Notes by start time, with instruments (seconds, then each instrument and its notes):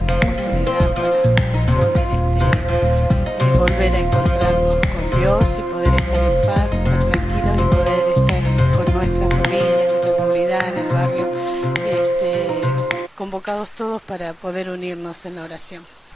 Already playing: analog synth bass F1
0.08 oud F3, finger snap, shaker
0.22 analog synth bass F1, oud A#3, finger snap, kick, shaker
0.37 oud G3, shaker
0.52 analog synth bass F1
0.66 oud C4, shaker
0.80 analog synth bass D#1, oud F3, kick, shaker
0.95 oud F3, shaker
1.24 analog synth bass A#1, shaker
1.37 oud G3, finger snap, kick, shaker
1.53 oud D#4, shaker
1.66 analog synth bass D#1, oud C3
1.81 mid tom, shaker
1.95 oud F4, kick, shaker
2.11 analog synth bass D#1, shaker
2.39 oud C3, shaker
2.53 analog synth bass D#1, oud F3, finger snap, kick, mid tom, shaker
2.68 oud F3, shaker
2.82 analog synth bass D#1
2.97 shaker
3.10 analog synth bass D#1, oud G3, kick, shaker
3.25 oud D#4, shaker
3.40 oud C3
3.54 analog synth bass A#1, shaker
3.68 oud F4, finger snap, kick, shaker
3.83 shaker
3.97 analog synth bass D#1
4.12 oud C3, mid tom, shaker
4.25 oud F3, kick, shaker
4.41 analog synth bass D#1, oud F3, mid tom, shaker
4.70 shaker
4.83 analog synth bass D#1, oud G3, finger snap, kick, shaker
4.99 oud D#4, shaker
5.12 analog synth bass D#1, oud C3
5.27 shaker
5.41 analog synth bass F1, oud F4, kick, shaker
5.56 shaker
5.85 analog synth bass C2, oud C3, shaker
5.98 oud F3, finger snap, kick, shaker
6.14 oud F3, shaker
6.28 analog synth bass F1
6.43 mid tom, shaker
6.56 oud G#3, kick, shaker
6.72 analog synth bass F1, oud D#4, shaker
6.85 oud C3
7.00 shaker
7.14 analog synth bass F1, oud F4, finger snap, kick, mid tom, shaker
7.29 shaker
7.43 analog synth bass F1
7.58 oud C3, shaker
7.72 analog synth bass F1, oud F3, kick, shaker
7.86 oud F3, shaker
8.16 analog synth bass C2, shaker
8.29 oud G#3, finger snap, kick, shaker
8.45 oud D#4, shaker
8.58 analog synth bass F1, oud C3
8.73 mid tom, shaker
8.87 oud F4, kick, shaker
9.02 analog synth bass F1, mid tom, shaker
9.31 oud C3, finger snap, shaker
9.45 oud F3, finger snap, shaker
9.60 oud F3, shaker
9.89 shaker
10.02 oud F3, open hi-hat, shaker
10.18 oud F3, shaker
10.32 shaker
10.47 shaker
10.60 oud G3, finger snap, open hi-hat, shaker
10.76 oud D#4, open hi-hat, shaker
10.90 oud C3, shaker
11.05 open hi-hat, shaker
11.18 oud F4, open hi-hat, shaker
11.33 open hi-hat, shaker
11.47 shaker
11.62 oud C3, shaker
11.76 oud F3, finger snap, open hi-hat, shaker
11.91 oud F3, open hi-hat, shaker
12.04 shaker
12.20 open hi-hat, shaker
12.33 oud G3, open hi-hat, shaker
12.49 oud D#4, shaker
12.62 oud C3, shaker
12.78 shaker
12.91 oud F4, finger snap, open hi-hat, shaker